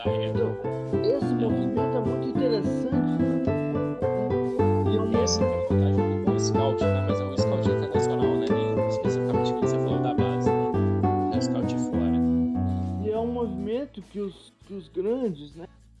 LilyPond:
\new Staff \with { instrumentName = "Nylon-string guitar" } { \time 3/4 \key a \minor \tempo 4 = 107 << { <a' c''>8 <g' b'>8 <e' a'>8 <e' g'>8 <d' f'>8 <c' e'>8 | <e' a'>8 <e' g'>8 <d' f'>8 <c' e'>8 <b d'>8 <c' e'>8 | <a' e''>8 <b' d''>8 <a' c''>8 <g' b'>8 <f' a'>8 <e' g'>8 | <a' d''>8 <a' c''>8 <g' b'>8 <f' a'>8 <e' g'>8 <f' a'>8 |
\key e \minor <b' e''>8 <b' d''>8 <a' c''>8 <g' b'>8 <fis' a'>8 <e' g'>8 | <a' d''>8 <a' c''>8 <g' b'>8 <fis' a'>8 <e' g'>8 <d' fis'>8 | <g' b'>8 <fis' a'>8 <e' g'>8 <d' fis'>8 <c' e'>8 <b dis'>8 | <b e'>2 r4 | } \\ { a,4 c4 b,4 | c4 d4 e4 | d4 b,4 g,4 | f,4 g,4 a,4 |
g,4 a,4 b,4 | a,4 b,4 c4 | b,4 g,4 b,4 | e,4 fis,4 e,4 | } >> }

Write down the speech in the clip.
então, né? esse é movimento um... é muito interessante também, né? E é um Essa movimento... é a vantagem do bom scout, né? Mas é o scout sim, internacional, né? Nem especificamente que você falou da base, né? É o scout fora. Uhum. E é um movimento que os, que os grandes, né?